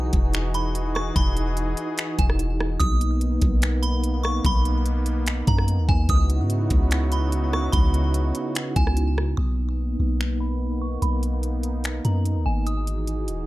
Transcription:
Already playing: 808-style bass B1, analog synth pad E3 D#4 F#4 G#4, synth bell D#6
0.13 808-style bass E1, kick, closed hi-hat
0.34 finger snap, closed hi-hat
0.54 synth bell B5, closed hi-hat
0.75 closed hi-hat
0.95 synth bell C#6, cross-stick
1.16 808-style bass E1, synth bell B5, kick, closed hi-hat
1.37 closed hi-hat
1.57 closed hi-hat
1.77 closed hi-hat
1.98 finger snap, closed hi-hat
2.19 808-style bass E1, synth bell G#5, kick, closed hi-hat
2.30 cross-stick
2.39 closed hi-hat
2.60 cross-stick
2.80 808-style bass B1, analog synth pad A#3 B3, synth bell D#6, kick, closed hi-hat
3.01 closed hi-hat
3.21 closed hi-hat
3.42 808-style bass B1, kick, closed hi-hat
3.62 finger snap, closed hi-hat
3.83 synth bell B5, closed hi-hat
4.04 closed hi-hat
4.23 synth bell C#6, cross-stick
4.45 808-style bass B1, synth bell B5, kick, closed hi-hat
4.65 closed hi-hat
4.86 closed hi-hat
5.06 closed hi-hat
5.26 finger snap, closed hi-hat
5.47 808-style bass F#2, synth bell A#5, kick, closed hi-hat
5.58 cross-stick
5.68 closed hi-hat
5.78 808-style bass D#2
5.89 808-style bass D#2, synth bell G#5, kick
6.09 808-style bass C#2, analog synth pad C#3 B3 D#4 E4 F#4, synth bell D#6, kick, closed hi-hat
6.30 closed hi-hat
6.40 808-style bass G#2
6.50 closed hi-hat
6.70 808-style bass C#2, kick, closed hi-hat
6.91 finger snap, closed hi-hat
7.12 synth bell B5, closed hi-hat
7.32 closed hi-hat
7.53 synth bell C#6, cross-stick
7.72 808-style bass C#2, synth bell B5, kick, closed hi-hat
7.94 closed hi-hat
8.14 closed hi-hat
8.35 closed hi-hat
8.55 finger snap, closed hi-hat
8.76 808-style bass C#2, synth bell G#5, kick, closed hi-hat
8.87 cross-stick
8.97 closed hi-hat
9.18 cross-stick
9.37 808-style bass B1, analog synth pad A#3 B3 D#4, synth bell D#6
9.99 808-style bass B1
10.21 finger snap
10.40 synth bell B5
10.82 synth bell C#6
11.02 808-style bass B1, synth bell B5, closed hi-hat
11.23 closed hi-hat
11.43 closed hi-hat
11.63 closed hi-hat
11.84 finger snap, closed hi-hat
12.05 808-style bass F#2, synth bell A#5, closed hi-hat
12.26 closed hi-hat
12.36 808-style bass D#2
12.46 808-style bass G#1, synth bell G#5
12.67 analog synth pad E3 F#4 G#4, synth bell D#6, closed hi-hat
12.87 closed hi-hat
13.07 closed hi-hat
13.28 808-style bass D#1, closed hi-hat

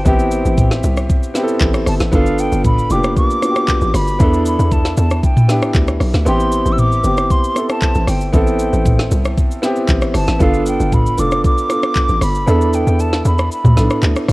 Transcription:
Already playing: grand piano B3 C4 E4 F4 F#4 G4
0.05 log drum bass A1, grand piano B3 C4 E4 G4, flute G5, kick, shaker
0.19 shaker
0.31 shaker
0.45 log drum bass A1, shaker
0.58 kick, mid tom, shaker
0.71 snare, shaker
0.83 log drum bass C2, shaker
0.97 cross-stick, shaker
1.10 kick, shaker
1.23 shaker
1.34 grand piano B3 C4 E4 G4, snare, shaker
1.43 grand piano A4
1.48 shaker
1.60 log drum bass A1, kick, clap, shaker
1.74 cross-stick, shaker
1.87 log drum bass G1, flute A5, cross-stick, open hi-hat, shaker
2.00 log drum bass A1, snare, shaker
2.12 log drum bass G1, grand piano B3 D4 F4 A4, flute F5, kick, shaker
2.26 shaker
2.39 flute G5, shaker
2.52 log drum bass G1, shaker
2.65 flute B5, kick, mid tom, shaker
2.79 shaker
2.89 log drum bass F1, grand piano A#3 D4 F4 G4, flute D6, shaker
2.96 grand piano B3
3.04 cross-stick, shaker
3.17 flute D6, kick, shaker
3.30 shaker
3.41 grand piano B3 D4 F4 F#4, cross-stick, shaker
3.50 grand piano G4
3.56 cross-stick, shaker
3.68 kick, clap, shaker
3.81 log drum bass A1, shaker
3.94 log drum bass G1, flute B5, cross-stick, open hi-hat, shaker
4.07 shaker
4.19 log drum bass E2, grand piano B3 D4 E4 A4, kick, shaker
4.33 shaker
4.45 flute B5, shaker
4.59 log drum bass E2, shaker
4.71 flute A5, kick, shaker
4.85 snare, shaker
4.97 log drum bass E2, flute A5, shaker
5.11 cross-stick, shaker
5.23 flute G5, kick, shaker
5.37 mid tom, shaker
5.48 grand piano B3 D4 E4 G4, snare, shaker
5.62 cross-stick, shaker
5.74 log drum bass D2, kick, clap, shaker
5.88 cross-stick, shaker
6.01 log drum bass B1, cross-stick, open hi-hat, shaker
6.14 log drum bass D2, snare, shaker
6.26 log drum bass A1, grand piano B3 C4 E4 G4, flute C6, shaker
6.40 shaker
6.52 shaker
6.66 log drum bass A1, shaker
6.73 flute E6
6.79 flute D6, mid tom, shaker
6.92 shaker
7.03 log drum bass G1, grand piano B3 C4 E4 G4, shaker
7.17 cross-stick, shaker
7.30 flute C6, kick, shaker
7.44 shaker
7.55 grand piano B3 C4 E4 A4, cross-stick, shaker
7.69 flute A5, cross-stick, shaker
7.81 kick, clap, shaker
7.95 log drum bass A1, shaker
8.07 log drum bass G1, flute G5, cross-stick, open hi-hat, shaker
8.21 shaker
8.33 log drum bass A1, grand piano B3 C4 E4 A4, flute G5, kick, shaker
8.47 shaker
8.59 shaker
8.73 log drum bass A1, shaker
8.85 kick, mid tom, shaker
8.99 snare, shaker
9.11 log drum bass C2, shaker
9.24 cross-stick, shaker
9.37 kick, shaker
9.51 shaker
9.62 grand piano B3 C4 E4 G4, snare, shaker
9.76 shaker
9.88 log drum bass A1, kick, clap, shaker
10.02 cross-stick, shaker
10.14 log drum bass G1, flute A5, cross-stick, open hi-hat, shaker
10.28 log drum bass A1, snare, shaker
10.39 log drum bass G1, grand piano B3 D4 F4 A4, flute F5, kick, shaker
10.54 shaker
10.66 flute G5, shaker
10.80 log drum bass G1, shaker
10.92 flute B5, kick, mid tom, shaker
11.06 shaker
11.17 log drum bass F1, grand piano B3 D4 F4 A4, flute D6, shaker
11.31 cross-stick, shaker
11.44 flute D6, kick, shaker
11.58 shaker
11.69 grand piano B3 D4 F4 A4, cross-stick, shaker
11.83 cross-stick, shaker
11.95 kick, clap, shaker
12.09 log drum bass A1, shaker
12.21 log drum bass G1, flute B5, cross-stick, open hi-hat, shaker
12.35 shaker
12.46 log drum bass E2, grand piano B3 D4 E4 A4, shaker
12.61 shaker
12.73 flute G5, shaker
12.87 log drum bass E2, shaker
12.99 flute A5, shaker
13.13 snare, shaker
13.25 log drum bass E2, flute B5, shaker
13.38 cross-stick, shaker
13.51 flute B5, shaker
13.64 log drum bass D2, mid tom, shaker
13.76 log drum bass B1, grand piano B3 D4 E4 A4, snare, shaker
13.90 cross-stick, shaker
14.02 log drum bass D2, clap, shaker
14.16 cross-stick, shaker
14.28 log drum bass E2, cross-stick, open hi-hat, shaker

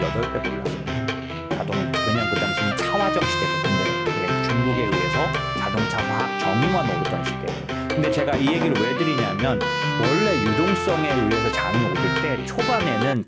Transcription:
Already playing: upright bass C2, grand piano G3 G4, trumpet E4
0.01 high bongo, high conga, short guiro
0.23 grand piano C3 C4, high bongo, high conga, high timbale, long guiro
0.44 grand piano G3 G4, high conga, high timbale, claves
0.65 high bongo, high conga, short guiro
0.86 upright bass E2, grand piano C3 C4, high bongo, high conga, high timbale, short guiro
1.08 high bongo, high conga, high timbale, long guiro, claves
1.30 grand piano E3 E4, high bongo, high conga
1.50 upright bass F2, grand piano G3 G4, high bongo, low bongo, high conga, high timbale, short guiro
1.71 grand piano C3 C4, high bongo, high conga, high timbale, short guiro
1.93 trumpet D#5, high bongo, high conga, high timbale, long guiro, claves
2.14 grand piano F3 F4, trumpet F5, high conga
2.35 high bongo, high conga, high timbale, short guiro
2.56 upright bass C2, grand piano C4 C5, high bongo, high conga, high timbale, short guiro, claves
2.72 trumpet D5
2.78 grand piano F3 F4, trumpet D#5, high bongo, high conga, long guiro
2.99 grand piano D#3 D#4, high bongo, high conga, high timbale
3.21 upright bass F2, grand piano F3 F4, trumpet C5, high bongo, low bongo, high conga, high timbale, short guiro, claves
3.43 high bongo, high conga, short guiro
3.63 grand piano C3 C4, trumpet C5, high bongo, high conga, high timbale, long guiro
3.85 grand piano F3 F4, high conga, high timbale, claves
4.06 trumpet A4, high bongo, high conga, short guiro
4.27 upright bass C2, grand piano C3 C4, high bongo, high conga, high timbale, short guiro
4.49 trumpet C5, high bongo, high conga, high timbale, long guiro, claves
4.71 grand piano D#3 D#4, high bongo, high conga
4.92 upright bass C2, grand piano F3 F4, trumpet C5, high bongo, low bongo, high conga, high timbale, low timbale, short guiro
5.13 grand piano C3 C4, high bongo, high conga, high timbale, short guiro
5.34 trumpet D5, high bongo, high conga, high timbale, long guiro, claves
5.55 grand piano G3 G4, high conga
5.77 trumpet A#4, high bongo, high conga, high timbale, short guiro
5.98 upright bass G2, grand piano C4 C5, trumpet G4, high bongo, high conga, high timbale, short guiro, claves
6.20 grand piano G3 G4, high bongo, high conga, long guiro
6.41 grand piano E3 E4, high bongo, high conga, high timbale
6.62 upright bass C2, grand piano G3 G4, high bongo, low bongo, high conga, high timbale, short guiro, claves
6.84 high bongo, high conga, short guiro
7.05 grand piano C3 C4, high bongo, high timbale, long guiro
7.26 grand piano G3 G4, high conga, high timbale, claves
7.48 high bongo, high conga, short guiro
7.68 upright bass E2, grand piano C3 C4, high bongo, high conga, high timbale, short guiro
7.90 high bongo, high conga, high timbale, long guiro, claves
8.04 high timbale
8.11 grand piano E3 E4, high bongo, high conga
8.18 high timbale
8.32 upright bass G2, grand piano G3 G4, high bongo, low bongo, high conga, low timbale, short guiro
8.47 low timbale
8.54 grand piano B2 B3, high bongo, high conga, short guiro
8.61 low timbale
8.75 trumpet B4, high bongo, high conga, high timbale, long guiro, claves
8.97 grand piano F3 F4, trumpet D5, high conga
9.18 high bongo, high conga, high timbale, short guiro
9.39 upright bass D2, grand piano B3 B4, high bongo, high conga, high timbale, short guiro, claves
9.61 grand piano F3 F4, trumpet B4, high bongo, high conga, long guiro
9.82 grand piano D3 D4, high bongo, high conga, high timbale
10.03 upright bass F2, grand piano F3 F4, trumpet A4, high bongo, low bongo, high conga, high timbale, low timbale, short guiro, claves
10.25 high bongo, high conga, short guiro
10.46 grand piano C3 C4, trumpet A4, high bongo, high conga, high timbale, long guiro
10.67 grand piano F3 F4, high conga, high timbale, claves
10.88 trumpet G4, high bongo, high conga, short guiro
11.09 upright bass C2, grand piano C3 C4, high bongo, high conga, high timbale, short guiro
11.31 trumpet A4, high bongo, high conga, high timbale, long guiro, claves
11.53 grand piano D#3 D#4, trumpet C5, high bongo, high conga
11.73 upright bass C2, grand piano F3 F4, high bongo, low bongo, high conga, high timbale, short guiro
11.95 grand piano C3 C4, trumpet A#4, high bongo, high conga, high timbale, short guiro
12.16 high bongo, high conga, high timbale, long guiro, claves
12.38 grand piano G3 G4, high conga
12.59 trumpet A4, high bongo, high conga, high timbale, short guiro
12.80 upright bass G2, grand piano C4 C5, trumpet G4, high bongo, high conga, high timbale, short guiro, claves
13.01 grand piano G3 G4, high bongo, high conga, long guiro

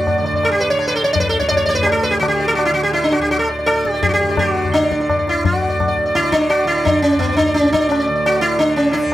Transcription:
Already playing: tanpura D2 A2 D3, sitar F#4
0.07 sitar D5, tabla na, tabla ge
0.18 tanpura D3, sitar D5
0.24 sitar D5, tabla te
0.33 sitar D5, tabla ge
0.43 sitar A4, tabla na
0.52 sitar G4
0.60 sitar B4
0.70 tanpura D3, sitar C#5
0.79 sitar D5, tabla na
0.88 sitar B4
0.96 sitar A4
1.04 sitar C#5
1.13 sitar D5, tabla tin, tabla ge
1.20 tanpura D2, sitar B4
1.29 sitar A4
1.34 tabla na
1.39 sitar C#5, tabla ke
1.48 sitar D5, tabla na, tabla ge
1.57 sitar C#5
1.66 sitar D5, tabla te
1.70 tanpura A2, sitar C#5
1.75 sitar B4, tabla ge
1.83 sitar G4, tabla na
1.92 sitar A4
2.03 sitar B4, tabla na
2.11 sitar G4
2.20 tanpura D3, sitar F#4, tabla na
2.28 sitar G4
2.40 sitar D5
2.48 sitar A4
2.55 sitar F#4, tabla na
2.65 tanpura D3, sitar E4
2.74 sitar F#4
2.83 sitar G4
2.93 sitar E4, tabla tin
3.04 sitar D4
3.12 sitar F#4, tabla na
3.18 tanpura D2, sitar G4
3.31 sitar F#4, tabla tin
3.39 sitar A4
3.49 sitar D5
3.59 sitar D5
3.66 tanpura A2, sitar A4, tabla na
3.75 sitar D5
3.85 sitar D5, tabla ke
3.90 sitar G4 D5
4.03 sitar G4, tabla tin, tabla ge
4.09 sitar F#4
4.14 sitar G4
4.20 tanpura D3
4.30 sitar D5
4.37 sitar F#4, tabla na, tabla ge
4.56 sitar D5, tabla te
4.65 tanpura D3, tabla ge
4.74 sitar D4, tabla te
4.83 sitar D5, tabla te
4.92 sitar D5, tabla ke
5.00 sitar D5, tabla te
5.09 sitar D5, tabla na, tabla ge
5.17 tanpura D2, sitar D5
5.27 sitar E4, tabla te
5.45 sitar F#4, tabla tin, tabla ge
5.53 sitar D5
5.62 tanpura A2, sitar D5
5.70 sitar D5
5.80 tabla na, tabla ge
5.88 sitar D5
5.98 tabla ge
6.06 sitar D5
6.14 tanpura D3, sitar E4, tabla te
6.24 sitar D5, tabla te
6.32 sitar D4, tabla ke
6.41 sitar D5, tabla te
6.50 sitar F#4, tabla na
6.59 sitar D5
6.64 tanpura D3, sitar E4
6.77 sitar D5
6.85 sitar D4, tabla tin, tabla ge
6.93 sitar D5
7.02 sitar C#4
7.12 tanpura D2, sitar D5
7.19 sitar B3, tabla na, tabla ge
7.29 sitar D5
7.37 sitar D4, tabla ge
7.46 sitar D5
7.54 sitar C#4, tabla te
7.59 tanpura A2, sitar D5
7.65 tabla te
7.73 sitar D4, tabla ke
7.80 sitar D5, tabla te
7.89 sitar C#4, tabla na
7.99 sitar D5
8.07 tanpura D3, sitar D5
8.16 sitar D5
8.26 sitar F#4, tabla na
8.37 sitar D5
8.41 sitar E4
8.57 tanpura D3, sitar D4, tabla tin
8.70 sitar D5
8.76 sitar C#4, tabla na
8.91 sitar D4 E4, tabla tin
9.03 tanpura D2, sitar D5

